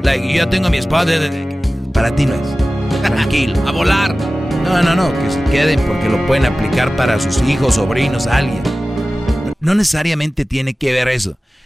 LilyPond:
<<
  \new Staff \with { instrumentName = "String section" } { \time 6/8 \key des \major \tempo 4. = 63 << { r2. | <des' aes' aes''>2. | <ees' bes' ges''>2. | <f' aes' aes''>2. |
<des' ges' ges''>4. <d' aes' f''>4. | } \\ { r2. | f''2. | des''2.~ | des''2. |
bes'4. bes'4. | } >> }
  \new Staff \with { instrumentName = "Upright piano" } { \clef bass \time 6/8 \key des \major r2. | <f aes des'>8 <f aes des'>8 <f aes des'>8 <f aes des'>8 <f aes des'>8 <f aes des'>8 | <ees ges des'>8 <ees ges des'>8 <ees ges des'>8 <ees ges des'>8 <ees ges des'>8 <ees ges des'>8 | <f aes des'>8 <f aes des'>8 <f aes des'>8 <f aes des'>8 <f aes des'>8 <f aes des'>8 |
<ges bes des'>8 <ges bes des'>8 <ges bes des'>8 <aes bes d'>8 <aes bes d'>8 <aes bes d'>8 | }
  \new Staff \with { instrumentName = "Cello" } { \clef bass \time 6/8 \key des \major bes,4. des4 r8 | bes,4 aes,4. ges,8 | aes,8 bes,8 c8 des4. | f4 ees8 des4 c8 |
bes,4. r4. | }
  \new Staff \with { instrumentName = "Fretless electric bass" } { \clef bass \time 6/8 \key des \major ges,4 ges,4. c,8 | des,4 des,4. des,8 | ees,4 ees,4. ees,8 | f,,4 f,,4. f,,8 |
ges,,4 ges,,8 bes,,4 d,8 | }
  \new DrumStaff \with { instrumentName = "Drums" } \drummode { \time 6/8 <hh bd>8 <hh ss>8 <hh bd>8 <hh ss>8 hh8 <hh bd>8 | <hh bd>8 hh8 <hh bd>8 <hh sn>8 hh8 <hh bd>8 | <hh bd>8 <hh sn>8 hh8 <hh sn>8 hh8 <hh bd>8 | <hh bd>8 hh8 <hh bd>8 <hh sn>8 hh8 <hh bd>8 |
<hh bd>8 <hh sn>8 <hh bd>8 <hh sn>8 hh8 <hh bd>8 | }
>>